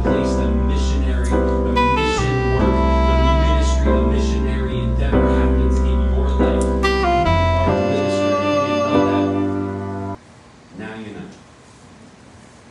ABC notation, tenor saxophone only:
X:1
M:6/8
L:1/16
Q:3/8=47
K:C
V:1 name="Tenor saxophone"
z8 B A G2 | E8 z4 | z8 G F E2 | D8- D2 z2 |]